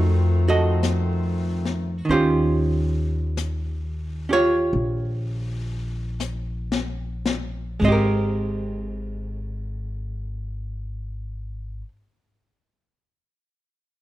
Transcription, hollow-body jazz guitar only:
0.00 2.05 F3 soft
0.00 2.09 A3 soft
0.00 0.48 D#4 soft
0.00 0.47 F#4 soft
0.48 2.06 F#4 medium
0.48 2.07 A4 medium
0.48 1.67 D#5 medium
2.05 7.81 D#3 soft
2.09 4.28 C#4 soft
2.09 4.30 F4 soft
2.09 4.29 G4 soft
2.09 4.26 C5 medium
4.29 4.33 C#4 soft
4.29 7.28 F4 medium
4.29 4.33 G4 soft
4.29 6.18 C#5 medium
4.34 7.28 G4 soft
7.80 11.83 G#3 medium
7.84 11.88 C4 medium
7.84 11.92 G4 medium
7.84 11.85 D#5 medium
7.92 11.96 A#4 medium

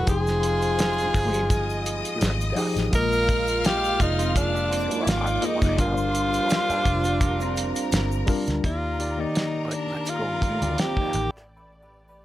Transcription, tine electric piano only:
0.00 0.10 A4 medium
0.06 1.09 F3 medium
0.06 1.09 D#4 medium
0.06 1.10 G#4 medium
0.06 1.10 G5 medium
2.56 2.83 F3 medium
2.56 2.83 D#4 medium
2.56 2.84 G4 medium
2.56 2.84 G#4 medium
2.91 3.96 G#3 medium
2.91 3.94 A#3 medium
2.91 3.95 F4 medium
2.91 3.96 D#5 medium
5.41 5.68 A#3 medium
5.41 5.69 F4 medium
5.41 5.69 G#4 medium
5.41 5.70 D#5 medium
5.77 6.80 G3 medium
5.77 6.80 D4 medium
5.77 6.81 F4 medium
5.77 6.82 A#4 medium
8.26 8.53 G3 medium
8.26 8.54 D4 medium
8.26 8.54 F4 medium
8.26 8.55 A#4 medium
8.62 8.89 D#3 medium
8.62 8.89 D#4 medium
8.62 8.90 G4 medium
8.62 8.91 D5 medium
8.98 9.12 D#3 medium
8.98 9.13 D#4 medium
8.98 9.13 G4 medium
8.98 9.14 D5 medium
9.17 10.19 D#3 medium
9.17 10.20 A#3 medium
9.17 10.20 G4 medium
9.17 10.21 D5 medium

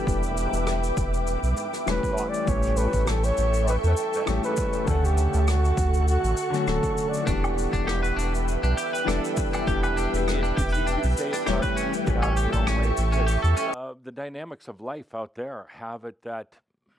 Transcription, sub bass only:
0.07 0.47 E1 loud
0.53 0.91 E1 loud
0.97 1.37 E1 medium
1.43 1.54 B1 medium
1.87 1.99 E1 medium
2.47 2.87 A1 medium
2.93 3.32 A1 loud
3.38 3.77 A1 medium
3.83 3.94 E2 medium
4.28 4.40 A1 medium
4.88 5.27 D2 loud
5.34 5.72 D2 loud
5.78 6.17 D2 medium
6.24 6.34 A1 medium
6.67 6.79 D1 medium
7.27 7.67 E1 loud
7.73 8.12 E1 loud
8.16 8.56 E1 medium
8.63 8.74 B1 medium
9.07 9.19 E1 medium
9.67 10.07 E1 medium
10.13 10.52 E1 loud
10.57 10.97 E1 medium
11.04 11.14 B1 medium
11.48 11.60 E1 medium
12.07 12.47 A1 medium
12.53 12.92 A1 loud
12.98 13.37 A1 medium
13.43 13.54 E2 medium

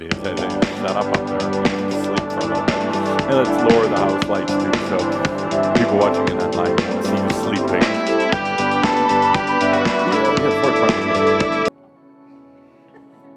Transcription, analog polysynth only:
0.37 0.86 G3 medium
0.37 0.86 D4 medium
0.37 0.86 G4 medium
0.37 0.86 B4 medium
0.37 0.86 D5 medium
0.89 1.37 G3 medium
0.89 1.37 D4 medium
0.89 1.37 G4 medium
0.89 1.37 B4 medium
0.89 1.37 D5 medium
1.40 1.88 G3 medium
1.40 1.88 D4 medium
1.40 1.88 G4 medium
1.40 1.88 B4 medium
1.40 1.88 G5 medium
1.91 2.39 G3 medium
1.91 2.39 D4 medium
1.91 2.39 E4 medium
1.91 2.39 A4 medium
1.91 2.39 D5 loud
2.42 2.91 G3 medium
2.42 2.91 D4 medium
2.42 2.91 E4 medium
2.42 2.91 A4 medium
2.94 3.42 G3 medium
2.94 3.42 D4 medium
2.94 3.42 E4 medium
2.94 3.42 A4 medium
2.94 3.42 D5 medium
3.45 3.93 G3 medium
3.45 3.93 D4 medium
3.45 3.93 E4 medium
3.45 3.93 A4 medium
3.45 3.93 F#5 medium
3.96 4.45 G3 medium
3.96 4.45 D4 medium
3.96 4.45 E4 medium
3.96 4.45 G4 medium
3.96 4.45 C5 loud
4.48 4.96 G3 medium
4.48 4.96 D4 medium
4.48 4.96 E4 medium
4.48 4.96 G4 medium
4.48 4.96 C5 medium
4.99 5.47 G3 medium
4.99 5.47 D4 medium
4.99 5.47 E4 medium
4.99 5.47 G4 medium
4.99 5.47 C5 medium
5.50 5.98 G3 medium
5.50 5.98 D4 medium
5.50 5.98 E4 medium
5.50 5.98 G4 medium
5.50 5.98 E5 medium
6.01 6.50 G3 medium
6.01 6.50 C4 medium
6.01 6.50 E4 medium
6.01 6.50 G4 medium
6.01 6.50 A4 loud
6.53 7.01 G3 medium
6.53 7.01 C4 medium
6.53 7.01 E4 medium
6.53 7.01 G4 medium
6.53 7.01 A4 medium
7.04 7.52 G3 medium
7.04 7.52 C4 medium
7.04 7.52 E4 medium
7.04 7.52 G4 medium
7.04 7.52 A4 medium
7.55 7.66 G3 medium
7.55 7.66 C4 medium
7.55 7.66 E4 medium
7.55 7.66 G4 medium
7.55 7.66 C5 medium
7.68 7.93 G3 medium
7.68 7.93 C4 medium
7.68 7.93 E4 medium
7.68 7.93 G4 medium
7.68 7.93 A4 medium
8.07 8.31 C4 medium
8.07 8.31 E4 medium
8.07 8.31 G4 medium
8.07 8.31 A4 medium
8.58 9.06 G2 medium
8.58 9.06 B3 medium
8.58 9.06 D4 medium
8.58 9.06 G4 medium
8.58 9.06 B4 medium
9.09 9.57 G2 medium
9.09 9.58 B3 medium
9.09 9.58 D4 medium
9.09 9.58 G4 medium
9.09 9.57 B4 medium
9.61 10.09 G2 medium
9.61 10.09 G3 medium
9.61 10.09 B3 medium
9.61 10.09 D4 medium
9.61 10.09 E5 medium
10.12 10.60 G2 medium
10.12 10.60 A3 medium
10.12 10.60 D4 medium
10.12 10.60 E4 medium
10.12 10.60 A4 loud
10.63 11.11 G2 medium
10.63 11.11 A3 medium
10.63 11.11 D4 medium
10.63 11.11 E4 medium
10.63 11.11 A4 medium
11.14 11.63 G2 medium
11.14 11.63 A3 medium
11.14 11.63 D4 medium
11.14 11.63 E4 medium
11.14 11.63 A4 medium

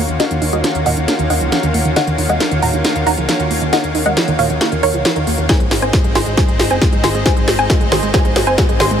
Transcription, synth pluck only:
0.20 0.41 F#4 medium
0.20 0.41 D#5 loud
0.53 0.74 F#4 medium
0.53 0.74 D#5 loud
0.86 1.15 D#5 medium
0.86 1.15 F#5 medium
1.30 1.51 D#5 medium
1.30 1.51 F#5 loud
1.96 2.18 D#5 medium
1.96 2.18 F#5 medium
2.29 2.51 D#5 medium
2.29 2.51 F#5 medium
2.62 2.91 F#5 medium
2.62 2.91 A#5 loud
3.07 3.28 F#5 medium
3.07 3.28 A#5 loud
3.73 3.94 D#5 medium
3.73 3.94 F#5 medium
4.06 4.27 D#5 medium
4.06 4.27 F#5 loud
4.39 4.67 C#5 medium
4.39 4.67 F5 medium
4.83 5.04 A#4 medium
4.83 5.04 C#5 loud
5.49 5.71 C5 medium
5.49 5.71 G#5 medium
5.82 6.04 C5 medium
5.82 6.04 G#5 medium
6.15 6.36 G#5 medium
6.15 6.36 C6 medium
6.38 6.59 C5 medium
6.38 6.59 G#5 medium
6.71 6.92 C5 medium
6.71 6.92 G#5 medium
7.04 7.24 G#5 medium
7.04 7.24 C6 medium
7.26 7.47 C5 medium
7.26 7.47 G#5 medium
7.59 7.80 C5 medium
7.59 7.80 G#5 medium
7.92 8.12 G#5 medium
7.92 8.12 C6 medium
8.14 8.35 C5 medium
8.14 8.35 G#5 loud
8.47 8.68 C5 medium
8.47 8.68 G#5 medium
8.80 9.00 G#5 medium
8.80 9.00 C6 medium

